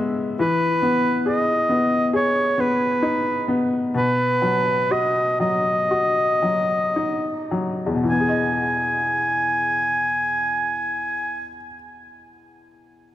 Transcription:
0.00 0.35 C#3 medium
0.00 0.41 G#3 soft
0.00 0.37 B3 soft
0.00 0.35 E4 soft
0.39 3.90 E3 soft
0.39 1.22 B4 medium
0.82 1.68 B3 soft
1.26 2.12 G#4 soft
1.26 2.09 D#5 medium
1.69 2.56 B3 soft
2.13 3.91 G#4 soft
2.13 2.62 C#5 medium
2.58 3.47 B3 soft
2.58 3.49 B4 medium
3.02 3.92 D#4 soft
3.48 3.93 B3 soft
3.94 7.93 B2 soft
3.94 4.93 B4 medium
4.42 5.38 F#3 soft
4.91 5.89 F#4 soft
4.91 5.39 D#5 medium
5.40 6.41 F#3 soft
5.40 7.47 D#5 medium
5.91 8.04 F#4 soft
6.42 7.50 F#3 soft
6.96 8.04 D#4 soft
7.51 8.06 F#3 soft
7.86 11.31 E2 soft
7.95 11.40 B2 soft
8.04 11.49 E3 soft
8.09 11.57 B3 soft
8.09 11.54 G#5 medium
8.20 11.65 G#4 soft
8.29 11.74 D#5 soft

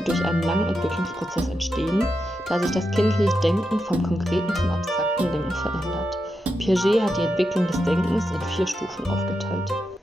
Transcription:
0.09 0.93 F2 medium
0.09 0.72 F3 medium
0.09 0.40 D5 medium
0.09 0.43 F5 medium
0.09 riq medium
0.42 0.73 A#4 medium
0.42 0.72 D5 medium
0.75 1.26 F4 soft
0.75 1.36 F4 medium
0.75 0.81 A#4 medium
0.75 1.26 A#4 soft
0.75 1.26 D5 medium
0.82 0.88 A#4 soft
0.90 0.95 A#4 medium
0.97 1.04 A#4 soft
1.05 1.12 A#4 soft
1.14 1.20 A#4 soft
1.21 1.27 A#4 soft
1.28 1.34 A#4 soft
1.38 1.80 C2 medium
1.38 2.01 C4 medium
1.38 riq medium
1.71 1.86 A4 medium
1.71 1.86 C5 medium
1.86 2.01 A#4 medium
1.86 2.02 D5 medium
2.00 2.23 C2 medium
2.00 2.54 A#4 soft
2.00 2.46 C5 medium
2.00 2.54 C5 soft
2.00 2.46 E5 medium
2.00 2.54 E5 soft
2.46 2.65 D5 medium
2.46 2.62 F5 medium
2.63 2.95 E5 medium
2.63 2.94 G5 medium
2.63 riq medium
2.67 3.49 G2 medium
2.67 3.28 G3 medium
2.94 3.25 C5 medium
2.94 3.26 E5 medium
3.26 3.87 G4 medium
3.26 3.34 C5 medium
3.30 3.81 A#4 soft
3.30 3.81 C5 soft
3.30 3.82 E5 soft
3.35 3.40 C5 medium
3.41 3.48 C5 medium
3.49 3.56 C5 soft
3.57 3.62 C5 medium
3.63 3.70 C5 soft
3.71 3.78 C5 soft
3.79 3.87 C5 soft
3.93 4.35 F2 medium
3.93 4.55 F3 medium
3.93 riq medium
4.26 4.49 A#4 medium
4.26 4.51 D5 medium
4.49 4.56 D5 medium
4.49 4.56 F5 medium
4.55 4.78 F2 medium
4.55 5.07 F4 soft
4.55 4.86 C5 medium
4.55 5.08 C5 soft
4.55 4.87 D#5 loud
4.87 5.18 A#4 medium
4.87 5.17 D5 medium
5.18 6.02 C2 medium
5.18 5.81 C3 medium
5.18 5.50 A4 medium
5.18 5.48 C5 medium
5.18 riq medium
5.50 5.81 G4 medium
5.50 5.80 A#4 medium
5.82 6.34 F4 soft
5.82 6.34 A4 soft
5.82 6.28 A4 medium
5.82 6.35 C5 soft
5.82 6.26 D5 medium
6.46 6.87 A#1 medium
6.46 7.07 A#3 medium
6.46 riq medium
6.76 6.93 G4 medium
6.76 6.91 A#4 medium
6.93 7.09 A4 medium
6.93 7.07 C5 medium
7.07 7.31 A#1 medium
7.07 7.61 A#4 soft
7.07 7.55 A#4 medium
7.07 7.61 C5 soft
7.07 7.53 D5 medium
7.07 7.61 D5 soft
7.07 riq soft
7.56 7.72 A4 medium
7.56 7.72 C5 medium
7.72 8.59 F2 medium
7.72 8.37 F3 soft
7.72 8.67 F4 medium
7.72 7.78 A#4 medium
7.72 riq medium
7.79 7.85 A#4 soft
7.87 7.94 A#4 soft
7.95 8.03 A#4 soft
8.04 8.08 A#4 soft
8.04 riq soft
8.10 8.17 A#4 soft
8.18 8.25 A#4 soft
8.27 8.32 A#4 soft
8.33 8.40 A#4 soft
8.40 8.71 D4 medium
8.40 8.70 G4 medium
8.40 8.92 A#4 soft
8.40 8.47 A#4 soft
8.40 8.92 C5 soft
8.40 8.92 D5 soft
8.48 8.55 A#4 medium
8.56 8.63 A#4 soft
8.73 8.96 F4 medium
8.73 8.96 A4 medium
8.95 9.02 C5 soft
8.95 9.04 D#5 soft
9.05 9.67 G2 medium
9.05 9.67 G3 medium
9.05 9.65 A#4 medium
9.05 9.65 D5 medium
9.69 9.97 G4 soft
9.69 9.85 G4 medium
9.69 9.97 A#4 soft
9.69 9.78 C5 medium
9.69 9.97 D5 soft

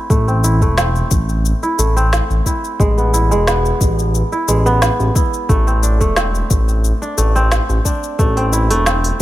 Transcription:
0.00 0.27 C4 medium
0.00 0.43 E4 medium
0.10 0.63 A1 loud
0.10 0.61 A3 medium
0.10 kick loud
0.10 shaker soft
0.28 0.77 C4 medium
0.28 shaker soft
0.44 1.62 E4 medium
0.44 shaker medium
0.62 1.02 E1 medium
0.62 1.78 A3 medium
0.62 kick medium
0.62 shaker soft
0.78 1.96 C4 medium
0.78 snare loud
0.78 shaker soft
0.95 shaker soft
1.11 1.53 A1 medium
1.11 kick loud
1.11 shaker medium
1.29 shaker soft
1.45 shaker soft
1.63 2.46 E4 medium
1.63 shaker soft
1.79 2.20 A1 loud
1.79 2.86 A3 medium
1.79 shaker medium
1.96 3.04 C4 medium
1.96 shaker soft
2.13 snare loud
2.13 shaker soft
2.30 2.40 A1 medium
2.30 shaker soft
2.46 3.13 E4 medium
2.46 kick medium
2.46 shaker medium
2.64 shaker soft
2.80 3.33 A1 loud
2.80 3.30 G#3 medium
2.80 kick loud
2.80 shaker soft
2.98 3.47 B3 medium
2.98 shaker soft
3.13 4.32 E4 medium
3.13 shaker medium
3.31 3.72 E1 medium
3.31 4.47 G#3 medium
3.31 shaker soft
3.47 4.65 B3 medium
3.47 snare loud
3.47 shaker soft
3.65 shaker soft
3.81 4.22 A1 loud
3.81 kick loud
3.81 shaker medium
3.99 shaker soft
4.15 shaker soft
4.32 5.15 E4 medium
4.32 shaker soft
4.48 4.90 A1 medium
4.48 5.54 G#3 medium
4.48 shaker medium
4.66 5.73 B3 loud
4.66 shaker soft
4.82 snare loud
4.82 shaker soft
5.00 5.10 A1 medium
5.00 shaker soft
5.15 6.72 E4 medium
5.15 kick loud
5.15 shaker medium
5.34 shaker soft
5.49 6.02 A1 loud
5.49 6.00 A3 medium
5.49 kick loud
5.49 shaker soft
5.67 6.16 C4 medium
5.67 shaker soft
5.83 7.01 D4 medium
5.83 shaker medium
6.01 6.42 E1 medium
6.01 7.17 A3 medium
6.01 kick medium
6.01 shaker soft
6.16 7.35 C4 medium
6.16 snare loud
6.16 shaker soft
6.35 shaker soft
6.50 6.92 A1 medium
6.50 kick loud
6.50 shaker medium
6.69 shaker soft
6.84 shaker soft
7.02 7.85 D4 medium
7.02 shaker soft
7.18 7.59 A1 medium
7.18 8.18 A3 medium
7.18 shaker medium
7.36 8.36 C4 medium
7.36 shaker soft
7.52 snare loud
7.52 shaker soft
7.69 7.80 A1 medium
7.69 shaker soft
7.85 9.21 D4 medium
7.85 kick medium
7.85 shaker medium
8.03 shaker soft
8.19 8.72 A1 loud
8.19 8.70 A3 medium
8.19 kick loud
8.19 shaker soft
8.37 8.86 C4 medium
8.37 open hi-hat soft
8.37 shaker soft
8.53 9.21 E4 medium
8.53 shaker medium
8.70 9.11 E1 medium
8.70 9.21 A3 medium
8.70 open hi-hat medium
8.70 shaker soft
8.86 9.21 C4 medium
8.86 snare medium
8.86 shaker soft
9.04 open hi-hat soft
9.04 shaker soft

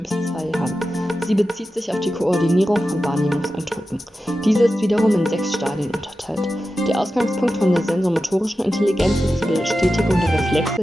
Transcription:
0.10 0.29 F3 medium
0.10 0.29 A3 medium
0.10 0.29 C4 medium
0.10 0.29 A4 loud
0.10 shaker medium
0.27 shaker medium
0.38 shaker soft
0.53 0.91 F3 medium
0.53 0.91 A3 medium
0.53 0.91 C4 medium
0.53 0.91 A4 medium
0.53 cross-stick medium
0.53 shaker medium
0.67 shaker medium
0.81 cross-stick medium
0.81 shaker medium
0.94 1.20 F3 medium
0.94 1.20 A3 medium
0.94 1.20 C4 medium
0.94 1.20 A4 medium
0.94 shaker soft
1.10 cross-stick medium
1.10 shaker soft
1.22 cross-stick medium
1.22 shaker medium
1.38 shaker soft
1.50 cross-stick medium
1.50 shaker medium
1.65 shaker soft
1.77 shaker medium
1.92 2.09 F3 medium
1.92 2.09 A3 medium
1.92 2.09 C4 medium
1.92 2.09 A4 medium
1.92 shaker soft
2.05 shaker soft
2.20 shaker soft
2.33 2.51 F3 medium
2.33 2.51 C4 medium
2.33 2.51 D4 medium
2.33 2.51 A4 loud
2.33 shaker medium
2.49 shaker medium
2.61 shaker soft
2.76 3.13 F3 medium
2.76 3.13 C4 medium
2.76 3.13 D4 medium
2.76 3.13 A4 medium
2.76 cross-stick medium
2.76 shaker medium
2.89 shaker medium
3.04 cross-stick medium
3.04 shaker medium
3.16 3.42 F3 medium
3.16 3.42 C4 medium
3.16 3.42 D4 medium
3.16 3.42 A4 medium
3.16 shaker medium
3.32 cross-stick medium
3.32 shaker soft
3.44 cross-stick medium
3.44 shaker medium
3.60 shaker medium
3.72 cross-stick medium
3.72 shaker medium
3.87 shaker soft
4.00 shaker medium
4.14 shaker soft
4.27 4.46 F3 medium
4.27 4.46 C4 medium
4.27 4.46 D4 medium
4.27 4.46 A4 medium
4.27 shaker soft
4.42 shaker soft
4.55 4.73 G3 medium
4.55 4.74 B3 medium
4.55 4.74 D4 medium
4.55 4.74 B4 loud
4.55 shaker medium
4.71 shaker medium
4.83 shaker soft
4.98 5.35 G3 medium
4.98 5.35 B3 medium
4.98 5.35 D4 medium
4.98 5.36 B4 medium
4.98 cross-stick medium
4.98 shaker medium
5.11 shaker medium
5.26 cross-stick medium
5.26 shaker medium
5.38 5.64 G3 medium
5.38 5.64 B3 medium
5.38 5.64 D4 medium
5.38 5.64 B4 medium
5.38 shaker medium
5.54 cross-stick medium
5.54 shaker soft
5.66 cross-stick medium
5.66 shaker medium
5.82 shaker medium
5.94 cross-stick medium
5.94 shaker medium
6.09 shaker soft
6.22 shaker medium
6.36 6.53 G3 medium
6.36 6.53 B3 medium
6.36 6.54 D4 medium
6.36 6.54 B4 medium
6.36 shaker soft
6.50 shaker soft
6.65 shaker soft
6.77 6.96 G3 medium
6.77 6.96 C4 medium
6.77 6.96 D4 medium
6.77 6.96 C5 loud
6.77 shaker medium
6.93 shaker medium
7.05 shaker soft
7.20 7.58 G3 medium
7.20 7.58 C4 medium
7.20 7.58 D4 medium
7.20 7.58 C5 medium
7.20 cross-stick medium
7.20 shaker medium
7.33 shaker medium
7.48 cross-stick medium
7.48 shaker medium
7.60 7.86 G3 medium
7.60 7.86 C4 medium
7.60 7.87 D4 medium
7.60 7.87 C5 medium
7.60 shaker soft
7.76 cross-stick loud
7.76 shaker soft
7.88 cross-stick medium
7.88 shaker medium
8.04 shaker medium
8.16 cross-stick medium
8.16 shaker medium
8.31 shaker medium
8.44 shaker medium
8.59 shaker soft
8.72 8.90 G3 medium
8.72 8.90 C4 medium
8.72 8.90 D4 medium
8.72 8.90 C5 medium
8.72 shaker soft
8.87 shaker soft
8.99 9.34 F1 loud
8.99 10.77 C3 medium
8.99 9.18 A3 medium
8.99 10.77 A3 medium
8.99 9.18 C4 medium
8.99 9.18 F4 medium
8.99 10.77 F4 medium
8.99 9.10 F4 medium
8.99 9.18 C5 loud
8.99 9.10 C5 medium
8.99 crash loud
8.99 low conga medium
8.99 shaker medium
9.15 shaker medium
9.27 9.38 E4 medium
9.27 9.38 C5 medium
9.27 shaker soft
9.42 9.80 A3 medium
9.42 9.80 C4 medium
9.42 9.80 F4 medium
9.42 9.52 F4 medium
9.42 9.80 C5 medium
9.42 9.51 D5 medium
9.42 cross-stick loud
9.42 shaker medium
9.55 10.08 F5 medium
9.55 high bongo medium
9.55 shaker medium
9.70 9.79 E4 medium
9.70 9.79 C5 medium
9.70 cross-stick medium
9.70 shaker medium
9.83 10.17 A1 medium
9.83 10.09 A3 medium
9.83 10.09 C4 medium
9.83 9.94 C4 medium
9.83 10.09 F4 medium
9.83 9.93 A4 medium
9.83 10.09 C5 medium
9.83 open hi-hat medium
9.83 shaker medium
9.98 cross-stick loud
9.98 low bongo medium
9.98 shaker medium
10.11 10.29 A5 loud
10.11 cross-stick medium
10.11 low conga medium
10.11 shaker medium
10.25 10.67 G5 loud
10.25 mid tom medium
10.25 shaker medium
10.38 10.49 B3 medium
10.38 10.49 G4 medium
10.38 cross-stick medium
10.38 low bongo medium
10.38 low conga medium
10.38 shaker medium
10.53 shaker medium
10.66 10.77 F5 medium
10.66 clap medium
10.66 high bongo medium
10.66 shaker medium

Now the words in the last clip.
bis 2 Jahren. Sie bezieht sich auf die Koordinierung von Wahrnehmungseindrücken. Diese ist wiederum in sechs Stadien unterteilt. Der Ausgangspunkt von der sensomotorischen Intelligenz ist die Bestätigung der Reflexe